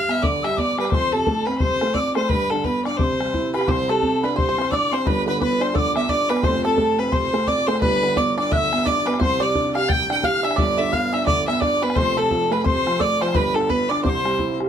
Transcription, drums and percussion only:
0.09 bodhran
0.23 bodhran
0.44 bodhran
0.58 bodhran
0.79 bodhran
0.85 bodhran
0.92 bodhran
1.27 bodhran
1.47 bodhran
1.60 bodhran
1.81 bodhran
1.95 bodhran
2.15 bodhran
2.30 bodhran
2.50 bodhran
2.64 bodhran
2.85 bodhran
2.99 bodhran
3.21 bodhran
3.34 bodhran
3.54 bodhran
3.61 bodhran
3.68 bodhran
4.03 bodhran
4.24 bodhran
4.38 bodhran
4.58 bodhran
4.72 bodhran
4.93 bodhran
5.07 bodhran
5.42 bodhran
5.61 bodhran
5.76 bodhran
5.96 bodhran
6.09 bodhran
6.30 bodhran
6.37 bodhran
6.43 bodhran
6.78 bodhran
6.99 bodhran
7.12 bodhran
7.34 bodhran
7.47 bodhran
7.68 bodhran
7.75 bodhran
7.82 bodhran
8.03 bodhran
8.17 bodhran
8.38 bodhran
8.52 bodhran
8.73 bodhran
8.86 bodhran
9.07 bodhran
9.14 bodhran
9.21 bodhran
9.55 bodhran
9.75 bodhran
9.90 bodhran
10.10 bodhran
10.23 bodhran
10.45 bodhran
10.51 bodhran
10.58 bodhran
10.93 bodhran
11.13 bodhran
11.27 bodhran
11.48 bodhran
11.62 bodhran
11.83 bodhran
11.90 bodhran
11.96 bodhran
12.31 bodhran
12.52 bodhran
12.66 bodhran
12.87 bodhran
13.01 bodhran
13.22 bodhran
13.28 bodhran
13.35 bodhran
13.55 bodhran
13.70 bodhran
13.91 bodhran
14.05 bodhran
14.25 bodhran
14.39 bodhran
14.60 bodhran

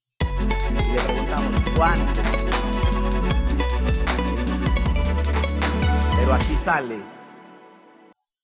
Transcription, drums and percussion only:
0.21 kick, closed hi-hat
0.40 closed hi-hat
0.60 closed hi-hat
0.79 kick, closed hi-hat
0.84 closed hi-hat
0.99 clap, closed hi-hat
1.18 closed hi-hat
1.37 closed hi-hat
1.57 kick, closed hi-hat
1.76 kick, closed hi-hat
1.95 closed hi-hat
2.15 closed hi-hat
2.25 clap
2.34 closed hi-hat
2.39 closed hi-hat
2.53 clap, closed hi-hat
2.73 closed hi-hat
2.92 closed hi-hat
3.12 closed hi-hat
3.31 kick, closed hi-hat
3.50 closed hi-hat
3.70 closed hi-hat
3.89 kick, closed hi-hat
3.94 closed hi-hat
4.08 clap, closed hi-hat
4.28 closed hi-hat
4.47 closed hi-hat
4.66 kick, closed hi-hat
4.86 kick, closed hi-hat
5.05 closed hi-hat
5.25 closed hi-hat
5.35 clap
5.44 closed hi-hat
5.49 closed hi-hat
5.63 clap, closed hi-hat
5.82 closed hi-hat
6.02 closed hi-hat
6.21 closed hi-hat
6.41 kick, snare

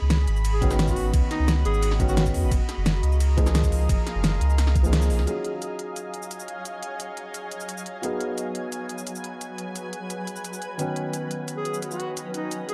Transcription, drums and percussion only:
0.10 snare, closed hi-hat, ride bell, shaker
0.27 closed hi-hat
0.36 shaker
0.45 closed hi-hat, ride bell, shaker
0.62 kick, closed hi-hat, shaker
0.71 snare, shaker
0.79 snare, closed hi-hat, ride bell, shaker
0.88 kick, shaker
0.96 open hi-hat, shaker
1.14 kick, closed hi-hat, ride bell, shaker
1.31 snare, closed hi-hat
1.48 snare, closed hi-hat, ride bell, shaker
1.65 closed hi-hat
1.74 shaker
1.83 closed hi-hat, ride bell, shaker
1.91 snare
2.00 kick, closed hi-hat, shaker
2.09 shaker
2.17 snare, closed hi-hat, ride bell, shaker
2.26 kick, shaker
2.34 open hi-hat, shaker
2.52 kick, closed hi-hat, ride bell, shaker
2.69 snare, closed hi-hat
2.86 snare, closed hi-hat, ride bell, shaker
3.03 closed hi-hat
3.12 shaker
3.20 closed hi-hat, ride bell, shaker
3.38 kick, closed hi-hat, shaker
3.46 snare, shaker
3.55 snare, closed hi-hat, ride bell, shaker
3.64 kick, shaker
3.72 open hi-hat, shaker
3.89 kick, closed hi-hat, ride bell, shaker
4.07 snare, closed hi-hat
4.24 snare, closed hi-hat, ride bell, shaker
4.41 closed hi-hat
4.50 shaker
4.58 snare, closed hi-hat, ride bell, shaker
4.67 snare
4.76 kick, closed hi-hat, shaker
4.84 shaker
4.93 snare, closed hi-hat, ride bell, shaker
5.02 shaker
5.10 open hi-hat, shaker
5.19 snare
5.27 closed hi-hat, shaker
5.45 closed hi-hat
5.62 closed hi-hat, shaker
5.79 closed hi-hat
5.96 closed hi-hat, shaker
6.14 closed hi-hat, shaker
6.22 shaker
6.31 closed hi-hat, shaker
6.40 shaker
6.48 closed hi-hat
6.65 closed hi-hat, shaker
6.83 closed hi-hat
7.00 closed hi-hat, shaker
7.17 closed hi-hat
7.34 closed hi-hat, shaker
7.51 closed hi-hat, shaker
7.60 shaker
7.69 closed hi-hat, shaker
7.78 shaker
7.86 closed hi-hat
8.03 closed hi-hat, shaker
8.21 closed hi-hat
8.38 closed hi-hat, shaker
8.55 closed hi-hat
8.72 closed hi-hat, shaker
8.89 closed hi-hat, shaker
8.98 shaker
9.07 closed hi-hat, shaker
9.15 shaker
9.24 closed hi-hat
9.41 closed hi-hat, shaker
9.58 closed hi-hat
9.76 closed hi-hat, shaker
9.93 closed hi-hat
10.10 closed hi-hat, shaker
10.27 closed hi-hat, shaker
10.36 shaker
10.45 closed hi-hat, shaker
10.53 shaker
10.62 closed hi-hat, shaker
10.79 closed hi-hat, shaker
10.96 closed hi-hat
11.14 closed hi-hat, shaker
11.31 closed hi-hat
11.48 closed hi-hat, shaker
11.65 closed hi-hat, shaker
11.74 shaker
11.82 closed hi-hat, shaker
11.91 shaker
12.00 closed hi-hat
12.17 closed hi-hat, shaker
12.34 closed hi-hat
12.51 closed hi-hat, shaker
12.69 closed hi-hat

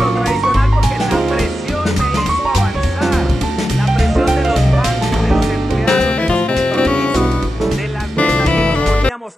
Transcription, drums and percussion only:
0.26 hi-hat pedal, ride
0.54 ride
0.83 hi-hat pedal, ride
1.00 snare, ride
1.11 ride
1.28 ride
1.39 hi-hat pedal, ride
1.68 ride
1.85 snare
1.96 hi-hat pedal, ride
2.14 snare, ride
2.26 ride
2.55 hi-hat pedal, ride
2.83 ride
3.01 snare
3.12 hi-hat pedal, ride
3.29 kick, ride
3.41 ride
3.58 snare, ride
3.69 hi-hat pedal, ride
3.87 ride
3.99 snare, ride
4.15 kick
4.27 hi-hat pedal, ride
4.45 ride
4.56 snare, ride
4.73 kick
4.84 hi-hat pedal, ride
5.02 snare, ride
5.14 ride
5.30 kick
5.42 hi-hat pedal, ride
5.70 ride
5.87 snare, ride
5.99 hi-hat pedal
6.28 ride
6.56 hi-hat pedal, ride
6.74 ride
6.85 ride
7.14 hi-hat pedal, ride
7.31 ride
7.42 ride
7.60 snare
7.71 hi-hat pedal, ride
8.00 ride
8.29 hi-hat pedal, ride
8.46 kick, ride
8.86 hi-hat pedal, ride

